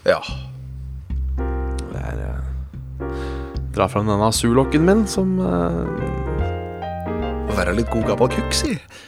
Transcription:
0.29 upright bass C2
1.10 upright bass C2
1.38 grand piano C4 F4 G4 A#4
1.92 upright bass C2
2.73 upright bass C2
3.00 grand piano C#4 F4 G4 A#4
3.54 upright bass C2
4.35 upright bass C2
4.63 grand piano C4 F4 G4 A#4
5.16 upright bass C2
5.85 grand piano G4 B4
5.97 upright bass C2, grand piano C5
6.02 grand piano G4
6.25 grand piano F3 D#4 G4 G#4 A#4
6.38 upright bass F2, grand piano F5
6.43 grand piano C5
6.82 grand piano D#5 G5
7.06 grand piano A#3 D#4 G4 G#4
7.19 upright bass C2, grand piano F5
7.24 grand piano C5
7.48 grand piano C5 D#5
7.88 grand piano C5 E5
8.01 upright bass C2, grand piano A#3 D4 D#4 G4 D#5
8.05 grand piano C5
8.30 grand piano A4 C5

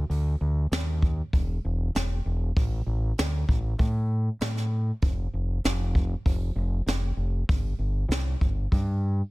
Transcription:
0.10 fingered electric bass D2, open hi-hat
0.41 fingered electric bass D2
0.72 fingered electric bass D#2, snare, open hi-hat
1.02 kick
1.33 fingered electric bass E1, kick, open hi-hat
1.65 fingered electric bass E1
1.95 fingered electric bass E1, snare, open hi-hat
2.25 fingered electric bass E1
2.57 fingered electric bass A1, kick, open hi-hat
2.86 fingered electric bass A1
3.18 fingered electric bass D2, snare, open hi-hat
3.49 fingered electric bass A1, kick
3.79 fingered electric bass A2, kick, open hi-hat
4.41 fingered electric bass A2, snare, open hi-hat
4.57 snare
5.02 fingered electric bass F1, kick, open hi-hat
5.34 fingered electric bass F1
5.64 fingered electric bass F1, snare, open hi-hat
5.95 kick
6.26 fingered electric bass F1, kick, open hi-hat
6.56 fingered electric bass F1
6.86 fingered electric bass F1, snare, open hi-hat
7.17 fingered electric bass F1
7.49 fingered electric bass G1, kick, open hi-hat
7.79 fingered electric bass G1
8.09 fingered electric bass C2, snare, open hi-hat
8.41 fingered electric bass G1, kick
8.72 fingered electric bass G2, kick, open hi-hat

